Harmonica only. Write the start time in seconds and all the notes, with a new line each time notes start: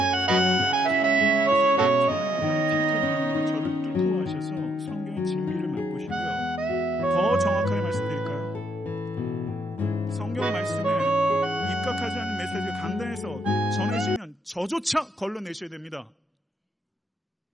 0.00 G#5
0.14 F#5
0.28 B4 D#5 F#5
0.73 G#5
0.88 E5
1.04 E5
1.48 C#5
1.78 F#4 A4 C#5
2.08 D#5
6.11 F#5
6.58 E5
7.04 C#5
7.65 B4
10.41 F#4 B4 D#5
10.84 C#5
10.99 C#5
11.45 F#5
13.46 G#5
13.92 F#5